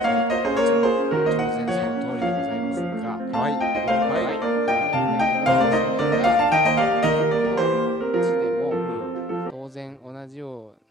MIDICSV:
0, 0, Header, 1, 2, 480
1, 0, Start_track
1, 0, Tempo, 533333
1, 42, Time_signature, 3, 2, 24, 8
1, 1003, Tempo, 554017
1, 3403, Tempo, 527704
1, 6763, Tempo, 578035
1, 8361, End_track
2, 0, Start_track
2, 0, Title_t, "Grand piano"
2, 0, Program_c, 0, 0
2, 37, Note_on_c, 0, 77, 109
2, 41, Note_on_c, 0, 58, 85
2, 46, Note_on_c, 0, 73, 89
2, 148, Note_off_c, 0, 58, 0
2, 162, Note_on_c, 0, 58, 65
2, 180, Note_off_c, 0, 77, 0
2, 263, Note_off_c, 0, 73, 0
2, 268, Note_on_c, 0, 75, 109
2, 276, Note_on_c, 0, 65, 67
2, 278, Note_on_c, 0, 72, 85
2, 285, Note_off_c, 0, 58, 0
2, 389, Note_off_c, 0, 72, 0
2, 392, Note_off_c, 0, 75, 0
2, 402, Note_off_c, 0, 65, 0
2, 402, Note_on_c, 0, 61, 65
2, 403, Note_on_c, 0, 72, 103
2, 413, Note_on_c, 0, 68, 75
2, 509, Note_on_c, 0, 73, 121
2, 515, Note_on_c, 0, 58, 74
2, 517, Note_off_c, 0, 68, 0
2, 519, Note_on_c, 0, 70, 97
2, 520, Note_off_c, 0, 72, 0
2, 525, Note_off_c, 0, 61, 0
2, 628, Note_off_c, 0, 58, 0
2, 642, Note_on_c, 0, 58, 62
2, 730, Note_off_c, 0, 73, 0
2, 743, Note_off_c, 0, 70, 0
2, 748, Note_on_c, 0, 72, 105
2, 757, Note_on_c, 0, 65, 63
2, 762, Note_on_c, 0, 68, 78
2, 767, Note_off_c, 0, 58, 0
2, 881, Note_on_c, 0, 61, 61
2, 886, Note_off_c, 0, 65, 0
2, 898, Note_off_c, 0, 72, 0
2, 988, Note_off_c, 0, 68, 0
2, 1000, Note_on_c, 0, 70, 93
2, 1003, Note_off_c, 0, 61, 0
2, 1008, Note_on_c, 0, 51, 83
2, 1016, Note_on_c, 0, 66, 77
2, 1120, Note_off_c, 0, 70, 0
2, 1121, Note_off_c, 0, 51, 0
2, 1121, Note_off_c, 0, 66, 0
2, 1130, Note_on_c, 0, 58, 58
2, 1131, Note_on_c, 0, 75, 92
2, 1143, Note_on_c, 0, 72, 71
2, 1235, Note_off_c, 0, 75, 0
2, 1240, Note_on_c, 0, 78, 107
2, 1244, Note_off_c, 0, 72, 0
2, 1248, Note_on_c, 0, 75, 74
2, 1249, Note_on_c, 0, 63, 60
2, 1251, Note_off_c, 0, 58, 0
2, 1371, Note_off_c, 0, 63, 0
2, 1372, Note_on_c, 0, 58, 54
2, 1385, Note_off_c, 0, 78, 0
2, 1468, Note_off_c, 0, 75, 0
2, 1487, Note_off_c, 0, 58, 0
2, 1489, Note_on_c, 0, 78, 105
2, 1493, Note_on_c, 0, 53, 67
2, 1497, Note_on_c, 0, 73, 90
2, 1604, Note_off_c, 0, 53, 0
2, 1611, Note_on_c, 0, 58, 55
2, 1730, Note_on_c, 0, 61, 58
2, 1733, Note_off_c, 0, 58, 0
2, 1848, Note_on_c, 0, 58, 53
2, 1853, Note_off_c, 0, 61, 0
2, 1938, Note_off_c, 0, 73, 0
2, 1958, Note_on_c, 0, 77, 91
2, 1965, Note_on_c, 0, 53, 75
2, 1968, Note_off_c, 0, 78, 0
2, 1972, Note_off_c, 0, 58, 0
2, 1972, Note_on_c, 0, 73, 64
2, 2082, Note_off_c, 0, 53, 0
2, 2088, Note_on_c, 0, 61, 50
2, 2206, Note_on_c, 0, 58, 54
2, 2213, Note_off_c, 0, 61, 0
2, 2315, Note_on_c, 0, 61, 48
2, 2333, Note_off_c, 0, 58, 0
2, 2437, Note_on_c, 0, 53, 68
2, 2442, Note_off_c, 0, 61, 0
2, 2560, Note_off_c, 0, 53, 0
2, 2570, Note_on_c, 0, 57, 48
2, 2660, Note_off_c, 0, 73, 0
2, 2688, Note_off_c, 0, 77, 0
2, 2691, Note_on_c, 0, 65, 55
2, 2697, Note_off_c, 0, 57, 0
2, 2807, Note_on_c, 0, 60, 55
2, 2818, Note_off_c, 0, 65, 0
2, 2926, Note_on_c, 0, 81, 96
2, 2929, Note_off_c, 0, 60, 0
2, 2934, Note_on_c, 0, 57, 63
2, 2937, Note_on_c, 0, 77, 70
2, 3048, Note_on_c, 0, 60, 51
2, 3049, Note_off_c, 0, 57, 0
2, 3143, Note_off_c, 0, 81, 0
2, 3156, Note_off_c, 0, 77, 0
2, 3161, Note_on_c, 0, 79, 94
2, 3163, Note_on_c, 0, 65, 56
2, 3169, Note_on_c, 0, 75, 77
2, 3174, Note_off_c, 0, 60, 0
2, 3271, Note_off_c, 0, 75, 0
2, 3283, Note_off_c, 0, 79, 0
2, 3284, Note_on_c, 0, 75, 90
2, 3286, Note_on_c, 0, 63, 52
2, 3290, Note_off_c, 0, 65, 0
2, 3295, Note_on_c, 0, 72, 69
2, 3396, Note_on_c, 0, 77, 110
2, 3397, Note_off_c, 0, 72, 0
2, 3401, Note_on_c, 0, 57, 70
2, 3402, Note_off_c, 0, 75, 0
2, 3409, Note_off_c, 0, 63, 0
2, 3410, Note_on_c, 0, 72, 83
2, 3519, Note_off_c, 0, 57, 0
2, 3519, Note_off_c, 0, 72, 0
2, 3520, Note_off_c, 0, 77, 0
2, 3525, Note_on_c, 0, 74, 83
2, 3528, Note_on_c, 0, 60, 54
2, 3538, Note_on_c, 0, 70, 60
2, 3643, Note_off_c, 0, 70, 0
2, 3645, Note_off_c, 0, 74, 0
2, 3647, Note_on_c, 0, 75, 87
2, 3652, Note_off_c, 0, 60, 0
2, 3652, Note_on_c, 0, 65, 52
2, 3655, Note_on_c, 0, 72, 67
2, 3757, Note_off_c, 0, 72, 0
2, 3765, Note_off_c, 0, 75, 0
2, 3767, Note_on_c, 0, 63, 55
2, 3771, Note_on_c, 0, 72, 87
2, 3774, Note_off_c, 0, 65, 0
2, 3778, Note_on_c, 0, 69, 65
2, 3882, Note_off_c, 0, 69, 0
2, 3885, Note_off_c, 0, 63, 0
2, 3886, Note_off_c, 0, 72, 0
2, 3887, Note_on_c, 0, 74, 97
2, 3892, Note_on_c, 0, 58, 72
2, 3895, Note_on_c, 0, 70, 72
2, 4002, Note_off_c, 0, 58, 0
2, 4015, Note_on_c, 0, 62, 52
2, 4109, Note_off_c, 0, 70, 0
2, 4121, Note_off_c, 0, 74, 0
2, 4124, Note_on_c, 0, 79, 109
2, 4130, Note_on_c, 0, 65, 60
2, 4131, Note_on_c, 0, 75, 77
2, 4132, Note_off_c, 0, 62, 0
2, 4247, Note_on_c, 0, 62, 57
2, 4248, Note_off_c, 0, 65, 0
2, 4345, Note_off_c, 0, 75, 0
2, 4351, Note_on_c, 0, 81, 100
2, 4358, Note_off_c, 0, 79, 0
2, 4360, Note_on_c, 0, 48, 69
2, 4361, Note_off_c, 0, 62, 0
2, 4364, Note_on_c, 0, 77, 75
2, 4474, Note_off_c, 0, 48, 0
2, 4481, Note_on_c, 0, 57, 57
2, 4583, Note_off_c, 0, 77, 0
2, 4593, Note_off_c, 0, 81, 0
2, 4594, Note_on_c, 0, 79, 114
2, 4602, Note_on_c, 0, 63, 62
2, 4604, Note_off_c, 0, 57, 0
2, 4605, Note_on_c, 0, 75, 88
2, 4725, Note_off_c, 0, 63, 0
2, 4729, Note_on_c, 0, 60, 66
2, 4739, Note_off_c, 0, 79, 0
2, 4824, Note_off_c, 0, 75, 0
2, 4836, Note_on_c, 0, 77, 127
2, 4843, Note_on_c, 0, 48, 81
2, 4848, Note_off_c, 0, 60, 0
2, 4850, Note_on_c, 0, 72, 98
2, 4954, Note_off_c, 0, 72, 0
2, 4955, Note_off_c, 0, 48, 0
2, 4955, Note_off_c, 0, 77, 0
2, 4964, Note_on_c, 0, 57, 64
2, 4966, Note_on_c, 0, 74, 107
2, 4978, Note_on_c, 0, 70, 81
2, 5073, Note_on_c, 0, 75, 102
2, 5078, Note_off_c, 0, 70, 0
2, 5080, Note_off_c, 0, 74, 0
2, 5081, Note_on_c, 0, 63, 73
2, 5084, Note_on_c, 0, 72, 81
2, 5085, Note_off_c, 0, 57, 0
2, 5190, Note_on_c, 0, 60, 63
2, 5203, Note_off_c, 0, 63, 0
2, 5302, Note_off_c, 0, 72, 0
2, 5312, Note_off_c, 0, 60, 0
2, 5314, Note_off_c, 0, 75, 0
2, 5315, Note_on_c, 0, 74, 111
2, 5320, Note_on_c, 0, 50, 88
2, 5322, Note_on_c, 0, 70, 89
2, 5430, Note_off_c, 0, 70, 0
2, 5434, Note_off_c, 0, 50, 0
2, 5435, Note_off_c, 0, 74, 0
2, 5436, Note_on_c, 0, 75, 100
2, 5437, Note_on_c, 0, 58, 66
2, 5450, Note_on_c, 0, 72, 77
2, 5543, Note_on_c, 0, 77, 124
2, 5553, Note_off_c, 0, 72, 0
2, 5554, Note_off_c, 0, 75, 0
2, 5554, Note_on_c, 0, 65, 71
2, 5557, Note_on_c, 0, 74, 85
2, 5561, Note_off_c, 0, 58, 0
2, 5666, Note_off_c, 0, 74, 0
2, 5667, Note_off_c, 0, 77, 0
2, 5679, Note_off_c, 0, 65, 0
2, 5682, Note_on_c, 0, 81, 112
2, 5685, Note_on_c, 0, 62, 71
2, 5694, Note_on_c, 0, 77, 94
2, 5795, Note_off_c, 0, 77, 0
2, 5796, Note_off_c, 0, 81, 0
2, 5797, Note_on_c, 0, 79, 126
2, 5798, Note_off_c, 0, 62, 0
2, 5801, Note_on_c, 0, 51, 84
2, 5809, Note_on_c, 0, 75, 104
2, 5906, Note_off_c, 0, 75, 0
2, 5912, Note_off_c, 0, 51, 0
2, 5914, Note_off_c, 0, 79, 0
2, 5920, Note_on_c, 0, 75, 116
2, 5923, Note_on_c, 0, 58, 71
2, 5931, Note_on_c, 0, 72, 80
2, 6030, Note_on_c, 0, 77, 109
2, 6033, Note_off_c, 0, 72, 0
2, 6035, Note_off_c, 0, 75, 0
2, 6035, Note_on_c, 0, 67, 73
2, 6043, Note_off_c, 0, 58, 0
2, 6043, Note_on_c, 0, 74, 93
2, 6148, Note_on_c, 0, 58, 63
2, 6159, Note_off_c, 0, 67, 0
2, 6260, Note_on_c, 0, 75, 127
2, 6261, Note_off_c, 0, 74, 0
2, 6271, Note_off_c, 0, 77, 0
2, 6272, Note_on_c, 0, 51, 92
2, 6274, Note_on_c, 0, 70, 104
2, 6276, Note_off_c, 0, 58, 0
2, 6389, Note_off_c, 0, 51, 0
2, 6399, Note_on_c, 0, 67, 62
2, 6410, Note_off_c, 0, 75, 0
2, 6499, Note_off_c, 0, 70, 0
2, 6521, Note_on_c, 0, 74, 98
2, 6524, Note_off_c, 0, 67, 0
2, 6528, Note_on_c, 0, 58, 62
2, 6531, Note_on_c, 0, 70, 78
2, 6629, Note_off_c, 0, 70, 0
2, 6642, Note_off_c, 0, 74, 0
2, 6643, Note_on_c, 0, 70, 96
2, 6651, Note_off_c, 0, 58, 0
2, 6658, Note_on_c, 0, 67, 69
2, 6755, Note_off_c, 0, 67, 0
2, 6759, Note_on_c, 0, 72, 107
2, 6764, Note_on_c, 0, 52, 76
2, 6766, Note_off_c, 0, 70, 0
2, 6768, Note_on_c, 0, 67, 71
2, 6876, Note_off_c, 0, 52, 0
2, 6889, Note_on_c, 0, 58, 59
2, 6972, Note_off_c, 0, 72, 0
2, 6986, Note_off_c, 0, 67, 0
2, 6998, Note_on_c, 0, 67, 56
2, 7007, Note_off_c, 0, 58, 0
2, 7116, Note_off_c, 0, 67, 0
2, 7119, Note_on_c, 0, 70, 77
2, 7121, Note_on_c, 0, 60, 53
2, 7129, Note_on_c, 0, 67, 60
2, 7215, Note_off_c, 0, 70, 0
2, 7227, Note_on_c, 0, 70, 89
2, 7228, Note_on_c, 0, 53, 66
2, 7232, Note_on_c, 0, 65, 70
2, 7235, Note_off_c, 0, 67, 0
2, 7239, Note_off_c, 0, 60, 0
2, 7350, Note_off_c, 0, 53, 0
2, 7350, Note_on_c, 0, 60, 52
2, 7451, Note_off_c, 0, 65, 0
2, 7463, Note_on_c, 0, 65, 55
2, 7481, Note_off_c, 0, 60, 0
2, 7597, Note_off_c, 0, 65, 0
2, 7600, Note_on_c, 0, 60, 48
2, 7703, Note_on_c, 0, 69, 75
2, 7711, Note_on_c, 0, 53, 64
2, 7712, Note_on_c, 0, 65, 54
2, 7715, Note_off_c, 0, 70, 0
2, 7726, Note_off_c, 0, 60, 0
2, 7818, Note_off_c, 0, 65, 0
2, 7831, Note_on_c, 0, 65, 45
2, 7833, Note_off_c, 0, 53, 0
2, 7950, Note_on_c, 0, 60, 53
2, 7963, Note_off_c, 0, 65, 0
2, 8064, Note_on_c, 0, 65, 44
2, 8083, Note_off_c, 0, 60, 0
2, 8173, Note_off_c, 0, 69, 0
2, 8184, Note_off_c, 0, 65, 0
2, 8186, Note_on_c, 0, 69, 68
2, 8192, Note_on_c, 0, 53, 51
2, 8196, Note_on_c, 0, 65, 56
2, 8311, Note_off_c, 0, 65, 0
2, 8314, Note_off_c, 0, 53, 0
2, 8315, Note_off_c, 0, 69, 0
2, 8320, Note_on_c, 0, 70, 58
2, 8322, Note_on_c, 0, 60, 45
2, 8330, Note_on_c, 0, 67, 49
2, 8361, Note_off_c, 0, 60, 0
2, 8361, Note_off_c, 0, 67, 0
2, 8361, Note_off_c, 0, 70, 0
2, 8361, End_track
0, 0, End_of_file